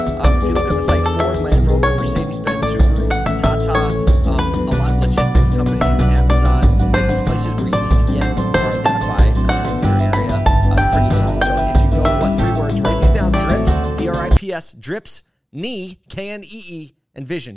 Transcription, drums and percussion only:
0.06 pandeiro medium
0.06 maracas medium
0.06 surdo soft
0.24 pandeiro medium
0.24 maracas medium
0.24 surdo medium
0.40 pandeiro soft
0.40 maracas soft
0.55 pandeiro medium
0.55 maracas medium
0.70 pandeiro medium
0.70 maracas medium
0.70 surdo soft
0.88 pandeiro medium
0.88 maracas medium
0.88 surdo medium
1.04 pandeiro soft
1.04 maracas soft
1.19 pandeiro medium
1.19 maracas medium
1.34 pandeiro medium
1.34 maracas medium
1.34 surdo soft
1.52 pandeiro medium
1.52 maracas medium
1.52 surdo medium
1.69 pandeiro soft
1.69 maracas soft
1.69 surdo soft
1.83 pandeiro medium
1.98 pandeiro medium
1.98 maracas medium
2.16 pandeiro medium
2.16 maracas medium
2.16 surdo medium
2.32 pandeiro soft
2.32 maracas soft
2.47 pandeiro medium
2.62 pandeiro medium
2.62 maracas medium
2.62 surdo soft
2.79 pandeiro medium
2.79 maracas medium
2.79 surdo loud
2.96 pandeiro soft
2.96 maracas soft
3.10 pandeiro medium
3.10 maracas medium
3.26 pandeiro medium
3.26 maracas medium
3.26 surdo soft
3.43 pandeiro medium
3.43 maracas medium
3.43 surdo medium
3.60 pandeiro soft
3.60 maracas soft
3.75 pandeiro medium
3.75 maracas medium
3.90 pandeiro medium
3.90 maracas medium
3.90 surdo soft
4.07 pandeiro medium
4.07 maracas medium
4.07 surdo medium
4.24 pandeiro soft
4.24 maracas soft
4.24 surdo soft
4.38 pandeiro medium
4.38 surdo soft
4.54 pandeiro medium
4.54 maracas medium
4.71 pandeiro medium
4.71 maracas medium
4.71 surdo medium
4.88 pandeiro soft
4.88 maracas soft
5.02 pandeiro medium
5.02 maracas medium
5.17 pandeiro medium
5.17 maracas medium
5.17 surdo soft
5.35 pandeiro medium
5.35 maracas medium
5.35 surdo loud
5.52 pandeiro soft
5.52 maracas soft
5.66 pandeiro medium
5.81 pandeiro medium
5.81 maracas medium
5.81 surdo soft
5.99 pandeiro medium
5.99 maracas medium
5.99 surdo medium
6.15 pandeiro soft
6.15 maracas soft
6.30 pandeiro medium
6.45 pandeiro medium
6.45 maracas medium
6.45 surdo soft
6.62 pandeiro medium
6.62 maracas medium
6.62 surdo loud
6.79 pandeiro soft
6.79 maracas soft
6.79 surdo soft
6.94 pandeiro medium
6.94 surdo soft
7.09 pandeiro medium
7.09 maracas medium
7.27 pandeiro medium
7.27 maracas medium
7.27 surdo medium
7.44 pandeiro soft
7.44 maracas soft
7.58 pandeiro medium
7.58 maracas medium
7.73 pandeiro medium
7.73 maracas medium
7.73 surdo soft
7.91 pandeiro medium
7.91 maracas medium
7.91 surdo medium
8.07 pandeiro soft
8.07 maracas soft
8.22 pandeiro medium
8.37 pandeiro soft
8.37 maracas medium
8.37 surdo soft
8.55 pandeiro medium
8.55 maracas medium
8.55 surdo medium
8.71 pandeiro soft
8.71 maracas soft
8.86 pandeiro medium
8.86 maracas medium
9.01 pandeiro medium
9.01 maracas medium
9.01 surdo soft
9.18 pandeiro medium
9.18 maracas medium
9.18 surdo medium
9.35 pandeiro soft
9.35 maracas soft
9.35 surdo soft
9.50 pandeiro medium
9.50 maracas medium
9.50 surdo soft
9.65 pandeiro medium
9.65 maracas medium
9.83 pandeiro medium
9.83 maracas medium
9.83 surdo medium
9.99 pandeiro soft
9.99 maracas soft
10.14 pandeiro medium
10.14 maracas medium
10.29 pandeiro medium
10.29 maracas medium
10.29 surdo soft
10.46 pandeiro medium
10.46 maracas medium
10.46 surdo loud
10.63 pandeiro soft
10.63 maracas soft
10.77 pandeiro medium
10.77 maracas medium
10.92 pandeiro medium
10.92 maracas medium
10.92 surdo soft
11.10 pandeiro medium
11.10 maracas medium
11.10 surdo medium
11.27 pandeiro soft
11.27 maracas soft
11.42 pandeiro medium
11.42 maracas medium
11.57 pandeiro medium
11.57 maracas medium
11.57 surdo soft
11.75 pandeiro medium
11.75 maracas medium
11.75 surdo medium
11.91 pandeiro soft
11.91 maracas soft
11.91 surdo soft
12.06 pandeiro medium
12.06 maracas medium
12.21 pandeiro medium
12.21 maracas medium
12.38 pandeiro medium
12.38 maracas medium
12.38 surdo medium
12.55 pandeiro soft
12.55 maracas soft
12.69 pandeiro medium
12.69 maracas medium
12.85 pandeiro medium
12.85 maracas medium
12.85 surdo soft
13.02 pandeiro medium
13.02 maracas medium
13.02 surdo loud
13.19 pandeiro soft
13.19 maracas soft
13.34 pandeiro medium
13.49 pandeiro medium
13.49 maracas medium
13.49 surdo soft
13.67 pandeiro medium
13.67 maracas medium
13.67 surdo medium
13.84 pandeiro soft
13.84 maracas soft
13.98 pandeiro medium
14.14 pandeiro medium
14.14 maracas medium
14.14 surdo soft
14.31 pandeiro medium
14.31 maracas medium
14.31 surdo medium

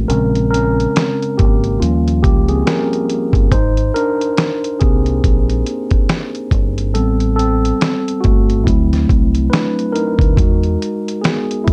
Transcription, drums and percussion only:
0.10 closed hi-hat medium
0.35 closed hi-hat soft
0.54 closed hi-hat medium
0.80 closed hi-hat soft
0.96 snare loud
0.96 closed hi-hat medium
1.22 closed hi-hat soft
1.39 kick loud
1.39 closed hi-hat medium
1.64 closed hi-hat soft
1.82 closed hi-hat medium
2.08 closed hi-hat soft
2.24 kick medium
2.24 closed hi-hat medium
2.48 closed hi-hat soft
2.67 snare loud
2.67 closed hi-hat medium
2.93 closed hi-hat soft
3.10 closed hi-hat medium
3.33 kick medium
3.33 closed hi-hat medium
3.52 kick loud
3.52 closed hi-hat medium
3.77 closed hi-hat soft
3.96 closed hi-hat medium
4.21 closed hi-hat soft
4.37 snare loud
4.37 closed hi-hat medium
4.64 closed hi-hat soft
4.81 kick loud
4.81 closed hi-hat medium
5.06 closed hi-hat soft
5.24 kick medium
5.24 closed hi-hat medium
5.50 closed hi-hat soft
5.66 closed hi-hat medium
5.91 kick medium
5.91 closed hi-hat soft
6.09 snare loud
6.09 closed hi-hat medium
6.35 closed hi-hat soft
6.51 kick medium
6.51 closed hi-hat medium
6.78 closed hi-hat medium
6.95 closed hi-hat medium
7.20 closed hi-hat soft
7.39 closed hi-hat medium
7.65 closed hi-hat soft
7.81 snare loud
7.81 closed hi-hat medium
8.08 closed hi-hat soft
8.24 kick loud
8.24 closed hi-hat medium
8.50 closed hi-hat soft
8.67 kick medium
8.67 closed hi-hat medium
8.93 snare soft
8.93 closed hi-hat soft
9.09 kick medium
9.09 closed hi-hat medium
9.35 closed hi-hat soft
9.53 snare loud
9.53 closed hi-hat medium
9.79 closed hi-hat soft
9.96 closed hi-hat medium
10.19 kick medium
10.19 closed hi-hat soft
10.37 kick loud
10.37 closed hi-hat medium
10.63 closed hi-hat soft
10.82 closed hi-hat medium
11.08 closed hi-hat medium
11.24 snare loud
11.24 closed hi-hat medium
11.51 closed hi-hat soft
11.68 kick loud
11.68 closed hi-hat medium

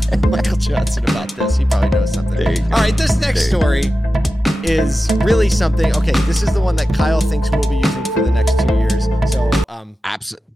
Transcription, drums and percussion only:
0.02 closed hi-hat medium
0.13 high conga medium
0.13 low conga medium
0.23 kick loud
0.45 closed hi-hat medium
0.45 high conga medium
0.77 high conga medium
0.77 low conga medium
0.77 low woodblock medium
0.87 closed hi-hat medium
1.07 snare loud
1.07 high conga medium
1.29 closed hi-hat medium
1.40 high conga medium
1.71 closed hi-hat medium
1.71 low woodblock medium
1.82 high conga medium
1.82 low conga medium
1.82 low woodblock medium
1.92 kick loud
2.14 closed hi-hat medium
2.14 high conga medium
2.46 high conga medium
2.46 low conga medium
2.46 low woodblock medium
2.56 closed hi-hat medium
2.77 snare loud
2.77 high conga medium
2.98 closed hi-hat medium
3.09 kick medium
3.09 high conga medium
3.09 low woodblock medium
3.40 closed hi-hat medium
3.51 high conga medium
3.51 low conga medium
3.61 kick loud
3.83 closed hi-hat medium
3.83 high conga medium
4.15 high conga medium
4.15 low conga medium
4.15 low woodblock medium
4.25 kick medium
4.25 closed hi-hat medium
4.46 snare loud
4.46 high conga medium
4.67 closed hi-hat medium
4.78 high conga medium
5.09 closed hi-hat medium
5.09 low woodblock medium
5.20 high conga medium
5.20 low conga medium
5.20 low woodblock medium
5.30 kick loud
5.51 closed hi-hat medium
5.51 high conga medium
5.83 muted conga medium
5.83 high conga medium
5.83 low conga medium
5.83 low woodblock medium
5.94 closed hi-hat medium
6.15 snare loud
6.15 high conga medium
6.36 closed hi-hat medium
6.36 muted conga soft
6.47 kick medium
6.47 high conga medium
6.47 low woodblock medium
6.78 closed hi-hat medium
6.90 high conga medium
6.90 low conga medium
6.99 kick loud
7.21 closed hi-hat medium
7.21 high conga medium
7.52 muted conga medium
7.52 high conga medium
7.52 low conga medium
7.52 low woodblock medium
7.63 closed hi-hat medium
7.84 snare loud
7.84 high conga medium
8.05 closed hi-hat medium
8.05 muted conga soft
8.16 high conga medium
8.38 muted conga soft
8.47 closed hi-hat medium
8.47 muted conga soft
8.47 low woodblock medium
8.59 high conga medium
8.59 low conga medium
8.59 low woodblock medium
8.68 kick loud
8.90 closed hi-hat medium
8.90 high conga loud
9.22 muted conga medium
9.22 high conga medium
9.22 low conga medium
9.22 low woodblock medium
9.32 closed hi-hat medium
9.52 snare loud
9.52 high conga loud

